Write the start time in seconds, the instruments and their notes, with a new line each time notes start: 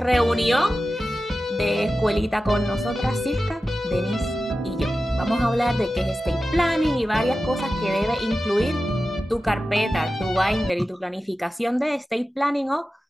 Already playing: upright bass E2
0.12 upright bass E2, tine electric piano E3 A3 D4 F#4, lead electric guitar D5
0.41 upright bass E2
0.57 lead electric guitar B4, muted upright bass stroke
0.70 upright bass E3
0.86 muted upright bass stroke
1.00 upright bass D2, lead electric guitar A4
1.16 muted upright bass stroke
1.30 upright bass E2, lead electric guitar B4
1.59 upright bass E2, tine electric piano E3 A3 D4 A4
1.77 lead electric guitar E5
1.87 upright bass B1
2.04 muted upright bass stroke
2.17 upright bass E2
2.33 muted upright bass stroke
2.46 upright bass A1, tine electric piano C3 A3 B3 G4, lead electric guitar D5
2.75 upright bass A1
2.90 muted upright bass stroke
2.96 lead electric guitar B4
3.02 upright bass A2
3.20 muted upright bass stroke
3.33 upright bass G1
3.39 lead electric guitar A4
3.49 muted upright bass stroke
3.63 upright bass A1
3.68 lead electric guitar B4
3.91 upright bass A1, tine electric piano C3 A3 B3 G4
4.13 lead electric guitar E5
4.21 upright bass E2
4.37 muted upright bass stroke
4.50 upright bass C2, tine electric piano D3 B3 C4 E4
4.67 muted upright bass stroke
4.79 upright bass C2, lead electric guitar E5
5.09 upright bass C2
5.25 lead electric guitar C5, muted upright bass stroke
5.39 upright bass C3
5.54 muted upright bass stroke
5.66 upright bass B1, lead electric guitar B4
5.83 muted upright bass stroke
5.96 upright bass C2, lead electric guitar E5
6.25 upright bass C2, tine electric piano D3 C4 D4 E4
6.42 lead electric guitar C5
6.56 upright bass G2
6.71 muted upright bass stroke
6.84 upright bass C2, lead electric guitar B4
7.01 muted upright bass stroke
7.13 upright bass E2, tine electric piano E3 G#3 D4 F4, lead electric guitar D5
7.43 upright bass E2
7.58 lead electric guitar B4, muted upright bass stroke
7.71 upright bass E3
7.89 muted upright bass stroke
8.02 upright bass D2
8.18 lead electric guitar B4, muted upright bass stroke
8.31 upright bass E2, lead electric guitar D5
8.59 upright bass E2, tine electric piano E3 G#3 D4 F4
8.88 upright bass B1
9.04 muted upright bass stroke
9.18 upright bass E2
9.33 muted upright bass stroke
9.46 upright bass A1, tine electric piano D3 A3 B3 G4
9.76 lead electric guitar A5
9.91 upright bass A2
9.95 lead electric guitar F#5
10.08 lead electric guitar G5
10.21 upright bass A1, lead electric guitar F#5
10.37 lead electric guitar E5
10.50 upright bass A1, lead electric guitar D5
10.63 upright bass A1, tine electric piano D3 A3 B3 E4
10.67 lead electric guitar C#5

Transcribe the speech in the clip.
reunión de escuelita con nosotras, Silka, Denise y yo. Vamos a hablar de qué es estate planning y varias cosas que debe incluir tu carpeta, tu binder y tu planificación de estate planning o